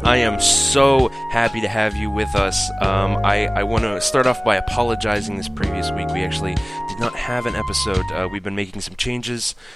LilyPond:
<<
  \new Staff \with { instrumentName = "Soft synth lead" } { \time 6/8 \key ees \dorian \tempo 4. = 43 f''8 aes''8 bes''8 aes''4 ges''8 | f''4 ees''8 ges''4 r8 | f''8 aes''8 bes''8 c'''4 bes''8 | }
  \new Staff \with { instrumentName = "Grand piano" } { \time 6/8 \key ees \dorian <ees des' ees' ges' aes'>2. | <aes ges' bes' c'' des''>2. | <ees des' f' ges' aes'>2. | }
  \new Staff \with { instrumentName = "Upright bass" } { \clef bass \time 6/8 \key ees \dorian ees,4 r4 des,8 g,,8 | aes,,4 r4 ges,,8 d,8 | ees,4 r4 des,8 g,,8 | }
  \new DrumStaff \with { instrumentName = "Drums" } \drummode { \time 6/8 <hh bd>8 hh8 <hh bd>8 <hh ss>8 hh8 <hh bd>8 | <hh bd>8 hh8 <hh bd>8 <hh ss>8 hh8 hh8 | <hh bd>8 hh8 <hh bd>8 <hh ss>8 hh8 <hh bd>8 | }
>>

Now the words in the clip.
I am so happy to have you with us. Um, I, I want to start off by apologizing this previous week. We actually did not have an episode. Uh, we've been making some changes